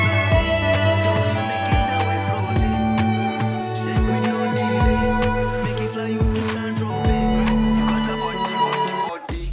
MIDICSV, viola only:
0, 0, Header, 1, 2, 480
1, 0, Start_track
1, 0, Key_signature, 2, "major"
1, 0, Tempo, 1006711
1, 647, Tempo, 1081081
1, 1126, Time_signature, 4, 2, 24, 8
1, 1127, Tempo, 1102941
1, 2567, Tempo, 1149425
1, 3527, Tempo, 1029160
1, 4015, End_track
2, 0, Start_track
2, 0, Title_t, "Viola"
2, 0, Program_c, 0, 41
2, 0, Note_on_c, 0, 64, 78
2, 56, Note_on_c, 0, 62, 69
2, 63, Note_off_c, 0, 64, 0
2, 167, Note_off_c, 0, 62, 0
2, 175, Note_on_c, 0, 64, 79
2, 296, Note_on_c, 0, 62, 71
2, 304, Note_off_c, 0, 64, 0
2, 408, Note_on_c, 0, 64, 72
2, 415, Note_off_c, 0, 62, 0
2, 534, Note_on_c, 0, 62, 65
2, 541, Note_off_c, 0, 64, 0
2, 650, Note_off_c, 0, 62, 0
2, 653, Note_on_c, 0, 64, 62
2, 768, Note_on_c, 0, 62, 64
2, 774, Note_off_c, 0, 64, 0
2, 888, Note_on_c, 0, 64, 58
2, 894, Note_off_c, 0, 62, 0
2, 1009, Note_on_c, 0, 62, 57
2, 1015, Note_off_c, 0, 64, 0
2, 1124, Note_off_c, 0, 62, 0
2, 1126, Note_on_c, 0, 66, 57
2, 1254, Note_on_c, 0, 62, 53
2, 1261, Note_off_c, 0, 66, 0
2, 1371, Note_on_c, 0, 66, 49
2, 1377, Note_off_c, 0, 62, 0
2, 1491, Note_on_c, 0, 62, 52
2, 1498, Note_off_c, 0, 66, 0
2, 1606, Note_off_c, 0, 62, 0
2, 1608, Note_on_c, 0, 66, 66
2, 1844, Note_on_c, 0, 71, 84
2, 1851, Note_off_c, 0, 66, 0
2, 2568, Note_on_c, 0, 69, 56
2, 2574, Note_off_c, 0, 71, 0
2, 3044, Note_off_c, 0, 69, 0
2, 3049, Note_on_c, 0, 50, 65
2, 3175, Note_on_c, 0, 54, 59
2, 3181, Note_off_c, 0, 50, 0
2, 3300, Note_on_c, 0, 57, 57
2, 3306, Note_off_c, 0, 54, 0
2, 3422, Note_on_c, 0, 62, 58
2, 3428, Note_off_c, 0, 57, 0
2, 3539, Note_on_c, 0, 57, 65
2, 3546, Note_off_c, 0, 62, 0
2, 3663, Note_on_c, 0, 54, 56
2, 3670, Note_off_c, 0, 57, 0
2, 3784, Note_on_c, 0, 50, 65
2, 3791, Note_off_c, 0, 54, 0
2, 3902, Note_on_c, 0, 54, 56
2, 3909, Note_off_c, 0, 50, 0
2, 4012, Note_off_c, 0, 54, 0
2, 4015, End_track
0, 0, End_of_file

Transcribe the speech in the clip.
valley. The way you making that waist rotate. Eh? Shake with no delay. Make it fly you to San Tropez. You got a body, body,